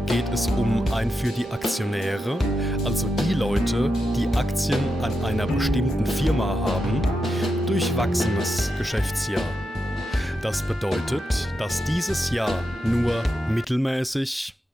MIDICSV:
0, 0, Header, 1, 6, 480
1, 0, Start_track
1, 0, Key_signature, -2, "minor"
1, 0, Tempo, 774194
1, 1494, Time_signature, 4, 2, 24, 8
1, 8460, End_track
2, 0, Start_track
2, 0, Title_t, "Transistor combo organ"
2, 0, Program_c, 0, 18
2, 5088, Note_on_c, 0, 69, 93
2, 5311, Note_off_c, 0, 69, 0
2, 5323, Note_on_c, 0, 67, 88
2, 5517, Note_on_c, 0, 70, 69
2, 5528, Note_off_c, 0, 67, 0
2, 5564, Note_off_c, 0, 70, 0
2, 5574, Note_on_c, 0, 69, 89
2, 6294, Note_on_c, 0, 67, 86
2, 6314, Note_off_c, 0, 69, 0
2, 6529, Note_on_c, 0, 65, 79
2, 6539, Note_off_c, 0, 67, 0
2, 6753, Note_off_c, 0, 65, 0
2, 6774, Note_on_c, 0, 65, 86
2, 6921, Note_off_c, 0, 65, 0
2, 6934, Note_on_c, 0, 67, 84
2, 7094, Note_on_c, 0, 70, 89
2, 7098, Note_off_c, 0, 67, 0
2, 7242, Note_off_c, 0, 70, 0
2, 7248, Note_on_c, 0, 69, 94
2, 7498, Note_off_c, 0, 69, 0
2, 7500, Note_on_c, 0, 67, 86
2, 7688, Note_off_c, 0, 67, 0
2, 7695, Note_on_c, 0, 67, 61
2, 7725, Note_on_c, 0, 65, 87
2, 7736, Note_off_c, 0, 67, 0
2, 8460, Note_off_c, 0, 65, 0
2, 8460, End_track
3, 0, Start_track
3, 0, Title_t, "Transistor combo organ"
3, 0, Program_c, 1, 18
3, 0, Note_on_c, 1, 55, 70
3, 0, Note_on_c, 1, 58, 62
3, 0, Note_on_c, 1, 67, 72
3, 0, Note_on_c, 1, 74, 61
3, 5297, Note_off_c, 1, 67, 0
3, 5297, Note_off_c, 1, 74, 0
3, 5298, Note_off_c, 1, 55, 0
3, 5298, Note_off_c, 1, 58, 0
3, 8460, End_track
4, 0, Start_track
4, 0, Title_t, "Clean electric guitar"
4, 0, Program_c, 2, 27
4, 54, Note_on_c, 2, 46, 102
4, 289, Note_off_c, 2, 46, 0
4, 300, Note_on_c, 2, 43, 98
4, 528, Note_off_c, 2, 43, 0
4, 536, Note_on_c, 2, 43, 77
4, 728, Note_off_c, 2, 43, 0
4, 1497, Note_on_c, 2, 43, 102
4, 2206, Note_off_c, 2, 43, 0
4, 2216, Note_on_c, 2, 46, 104
4, 2685, Note_off_c, 2, 46, 0
4, 2692, Note_on_c, 2, 43, 95
4, 2923, Note_off_c, 2, 43, 0
4, 2929, Note_on_c, 2, 41, 109
4, 3401, Note_off_c, 2, 41, 0
4, 3407, Note_on_c, 2, 49, 99
4, 3640, Note_off_c, 2, 49, 0
4, 3651, Note_on_c, 2, 43, 89
4, 3882, Note_off_c, 2, 43, 0
4, 3888, Note_on_c, 2, 46, 100
4, 4120, Note_off_c, 2, 46, 0
4, 4126, Note_on_c, 2, 43, 106
4, 4359, Note_off_c, 2, 43, 0
4, 4360, Note_on_c, 2, 53, 99
4, 5316, Note_off_c, 2, 53, 0
4, 8460, End_track
5, 0, Start_track
5, 0, Title_t, "Picked electric bass"
5, 0, Program_c, 3, 34
5, 66, Note_on_c, 3, 34, 89
5, 286, Note_off_c, 3, 34, 0
5, 298, Note_on_c, 3, 31, 91
5, 521, Note_off_c, 3, 31, 0
5, 534, Note_on_c, 3, 31, 80
5, 758, Note_off_c, 3, 31, 0
5, 1491, Note_on_c, 3, 31, 95
5, 2185, Note_off_c, 3, 31, 0
5, 2210, Note_on_c, 3, 34, 94
5, 2665, Note_off_c, 3, 34, 0
5, 2687, Note_on_c, 3, 31, 95
5, 2911, Note_off_c, 3, 31, 0
5, 2932, Note_on_c, 3, 29, 96
5, 3385, Note_off_c, 3, 29, 0
5, 3417, Note_on_c, 3, 37, 94
5, 3636, Note_off_c, 3, 37, 0
5, 3654, Note_on_c, 3, 31, 87
5, 3874, Note_off_c, 3, 31, 0
5, 3884, Note_on_c, 3, 34, 89
5, 4108, Note_off_c, 3, 34, 0
5, 4134, Note_on_c, 3, 31, 95
5, 4354, Note_off_c, 3, 31, 0
5, 4365, Note_on_c, 3, 41, 94
5, 5301, Note_off_c, 3, 41, 0
5, 5323, Note_on_c, 3, 31, 87
5, 5474, Note_off_c, 3, 31, 0
5, 5567, Note_on_c, 3, 31, 81
5, 5717, Note_off_c, 3, 31, 0
5, 5806, Note_on_c, 3, 31, 82
5, 5957, Note_off_c, 3, 31, 0
5, 6045, Note_on_c, 3, 31, 85
5, 6196, Note_off_c, 3, 31, 0
5, 6285, Note_on_c, 3, 29, 85
5, 6436, Note_off_c, 3, 29, 0
5, 6522, Note_on_c, 3, 31, 78
5, 6675, Note_off_c, 3, 31, 0
5, 6769, Note_on_c, 3, 39, 81
5, 6920, Note_off_c, 3, 39, 0
5, 7008, Note_on_c, 3, 29, 79
5, 7159, Note_off_c, 3, 29, 0
5, 7255, Note_on_c, 3, 29, 86
5, 7404, Note_off_c, 3, 29, 0
5, 7494, Note_on_c, 3, 29, 84
5, 7644, Note_off_c, 3, 29, 0
5, 7735, Note_on_c, 3, 29, 81
5, 7885, Note_off_c, 3, 29, 0
5, 7971, Note_on_c, 3, 29, 86
5, 8123, Note_off_c, 3, 29, 0
5, 8216, Note_on_c, 3, 39, 90
5, 8367, Note_off_c, 3, 39, 0
5, 8460, End_track
6, 0, Start_track
6, 0, Title_t, "Drums"
6, 55, Note_on_c, 9, 82, 67
6, 57, Note_on_c, 9, 42, 101
6, 62, Note_on_c, 9, 38, 116
6, 117, Note_off_c, 9, 82, 0
6, 119, Note_off_c, 9, 42, 0
6, 124, Note_off_c, 9, 38, 0
6, 296, Note_on_c, 9, 42, 75
6, 298, Note_on_c, 9, 36, 103
6, 300, Note_on_c, 9, 82, 96
6, 358, Note_off_c, 9, 42, 0
6, 360, Note_off_c, 9, 36, 0
6, 362, Note_off_c, 9, 82, 0
6, 422, Note_on_c, 9, 82, 28
6, 484, Note_off_c, 9, 82, 0
6, 534, Note_on_c, 9, 42, 91
6, 536, Note_on_c, 9, 36, 83
6, 536, Note_on_c, 9, 82, 75
6, 596, Note_off_c, 9, 42, 0
6, 598, Note_off_c, 9, 36, 0
6, 598, Note_off_c, 9, 82, 0
6, 772, Note_on_c, 9, 42, 73
6, 780, Note_on_c, 9, 82, 92
6, 834, Note_off_c, 9, 42, 0
6, 842, Note_off_c, 9, 82, 0
6, 1014, Note_on_c, 9, 42, 89
6, 1015, Note_on_c, 9, 82, 74
6, 1019, Note_on_c, 9, 38, 112
6, 1076, Note_off_c, 9, 42, 0
6, 1077, Note_off_c, 9, 82, 0
6, 1081, Note_off_c, 9, 38, 0
6, 1250, Note_on_c, 9, 42, 67
6, 1251, Note_on_c, 9, 82, 101
6, 1312, Note_off_c, 9, 42, 0
6, 1313, Note_off_c, 9, 82, 0
6, 1485, Note_on_c, 9, 82, 73
6, 1490, Note_on_c, 9, 42, 82
6, 1491, Note_on_c, 9, 36, 101
6, 1547, Note_off_c, 9, 82, 0
6, 1552, Note_off_c, 9, 42, 0
6, 1553, Note_off_c, 9, 36, 0
6, 1727, Note_on_c, 9, 82, 95
6, 1729, Note_on_c, 9, 42, 68
6, 1789, Note_off_c, 9, 82, 0
6, 1791, Note_off_c, 9, 42, 0
6, 1969, Note_on_c, 9, 42, 93
6, 1970, Note_on_c, 9, 82, 71
6, 1974, Note_on_c, 9, 38, 113
6, 2031, Note_off_c, 9, 42, 0
6, 2032, Note_off_c, 9, 82, 0
6, 2036, Note_off_c, 9, 38, 0
6, 2207, Note_on_c, 9, 42, 66
6, 2208, Note_on_c, 9, 82, 90
6, 2209, Note_on_c, 9, 36, 103
6, 2269, Note_off_c, 9, 42, 0
6, 2270, Note_off_c, 9, 82, 0
6, 2271, Note_off_c, 9, 36, 0
6, 2329, Note_on_c, 9, 82, 27
6, 2391, Note_off_c, 9, 82, 0
6, 2445, Note_on_c, 9, 82, 65
6, 2447, Note_on_c, 9, 42, 84
6, 2507, Note_off_c, 9, 82, 0
6, 2509, Note_off_c, 9, 42, 0
6, 2687, Note_on_c, 9, 36, 107
6, 2687, Note_on_c, 9, 42, 74
6, 2689, Note_on_c, 9, 82, 87
6, 2749, Note_off_c, 9, 36, 0
6, 2749, Note_off_c, 9, 42, 0
6, 2751, Note_off_c, 9, 82, 0
6, 2924, Note_on_c, 9, 42, 98
6, 2929, Note_on_c, 9, 38, 112
6, 2931, Note_on_c, 9, 82, 68
6, 2986, Note_off_c, 9, 42, 0
6, 2991, Note_off_c, 9, 38, 0
6, 2993, Note_off_c, 9, 82, 0
6, 3160, Note_on_c, 9, 42, 71
6, 3173, Note_on_c, 9, 82, 88
6, 3222, Note_off_c, 9, 42, 0
6, 3235, Note_off_c, 9, 82, 0
6, 3401, Note_on_c, 9, 48, 60
6, 3412, Note_on_c, 9, 82, 57
6, 3463, Note_off_c, 9, 48, 0
6, 3474, Note_off_c, 9, 82, 0
6, 3524, Note_on_c, 9, 36, 55
6, 3586, Note_off_c, 9, 36, 0
6, 3654, Note_on_c, 9, 82, 81
6, 3716, Note_off_c, 9, 82, 0
6, 3770, Note_on_c, 9, 38, 59
6, 3776, Note_on_c, 9, 82, 23
6, 3832, Note_off_c, 9, 38, 0
6, 3838, Note_off_c, 9, 82, 0
6, 3884, Note_on_c, 9, 36, 77
6, 3893, Note_on_c, 9, 82, 67
6, 3946, Note_off_c, 9, 36, 0
6, 3955, Note_off_c, 9, 82, 0
6, 4129, Note_on_c, 9, 82, 86
6, 4133, Note_on_c, 9, 38, 80
6, 4191, Note_off_c, 9, 82, 0
6, 4195, Note_off_c, 9, 38, 0
6, 4241, Note_on_c, 9, 47, 66
6, 4303, Note_off_c, 9, 47, 0
6, 4363, Note_on_c, 9, 36, 97
6, 4372, Note_on_c, 9, 82, 67
6, 4425, Note_off_c, 9, 36, 0
6, 4434, Note_off_c, 9, 82, 0
6, 4483, Note_on_c, 9, 38, 72
6, 4545, Note_off_c, 9, 38, 0
6, 4603, Note_on_c, 9, 38, 95
6, 4608, Note_on_c, 9, 82, 91
6, 4665, Note_off_c, 9, 38, 0
6, 4670, Note_off_c, 9, 82, 0
6, 4730, Note_on_c, 9, 82, 27
6, 4792, Note_off_c, 9, 82, 0
6, 4846, Note_on_c, 9, 38, 88
6, 4848, Note_on_c, 9, 82, 71
6, 4908, Note_off_c, 9, 38, 0
6, 4910, Note_off_c, 9, 82, 0
6, 4958, Note_on_c, 9, 43, 82
6, 5020, Note_off_c, 9, 43, 0
6, 5085, Note_on_c, 9, 38, 96
6, 5086, Note_on_c, 9, 82, 101
6, 5147, Note_off_c, 9, 38, 0
6, 5148, Note_off_c, 9, 82, 0
6, 5203, Note_on_c, 9, 38, 85
6, 5203, Note_on_c, 9, 82, 28
6, 5265, Note_off_c, 9, 38, 0
6, 5265, Note_off_c, 9, 82, 0
6, 5321, Note_on_c, 9, 49, 85
6, 5323, Note_on_c, 9, 36, 94
6, 5383, Note_off_c, 9, 49, 0
6, 5385, Note_off_c, 9, 36, 0
6, 5564, Note_on_c, 9, 36, 74
6, 5564, Note_on_c, 9, 42, 54
6, 5626, Note_off_c, 9, 36, 0
6, 5626, Note_off_c, 9, 42, 0
6, 5803, Note_on_c, 9, 42, 73
6, 5808, Note_on_c, 9, 38, 101
6, 5865, Note_off_c, 9, 42, 0
6, 5870, Note_off_c, 9, 38, 0
6, 6045, Note_on_c, 9, 42, 57
6, 6107, Note_off_c, 9, 42, 0
6, 6172, Note_on_c, 9, 38, 29
6, 6234, Note_off_c, 9, 38, 0
6, 6283, Note_on_c, 9, 42, 75
6, 6285, Note_on_c, 9, 36, 100
6, 6345, Note_off_c, 9, 42, 0
6, 6347, Note_off_c, 9, 36, 0
6, 6524, Note_on_c, 9, 42, 59
6, 6586, Note_off_c, 9, 42, 0
6, 6765, Note_on_c, 9, 42, 79
6, 6770, Note_on_c, 9, 38, 105
6, 6827, Note_off_c, 9, 42, 0
6, 6832, Note_off_c, 9, 38, 0
6, 7007, Note_on_c, 9, 36, 106
6, 7007, Note_on_c, 9, 42, 61
6, 7069, Note_off_c, 9, 36, 0
6, 7069, Note_off_c, 9, 42, 0
6, 7249, Note_on_c, 9, 42, 84
6, 7311, Note_off_c, 9, 42, 0
6, 7488, Note_on_c, 9, 42, 64
6, 7550, Note_off_c, 9, 42, 0
6, 7730, Note_on_c, 9, 42, 83
6, 7735, Note_on_c, 9, 38, 112
6, 7792, Note_off_c, 9, 42, 0
6, 7797, Note_off_c, 9, 38, 0
6, 7971, Note_on_c, 9, 42, 61
6, 8033, Note_off_c, 9, 42, 0
6, 8100, Note_on_c, 9, 38, 31
6, 8162, Note_off_c, 9, 38, 0
6, 8215, Note_on_c, 9, 36, 102
6, 8215, Note_on_c, 9, 42, 74
6, 8277, Note_off_c, 9, 36, 0
6, 8277, Note_off_c, 9, 42, 0
6, 8460, End_track
0, 0, End_of_file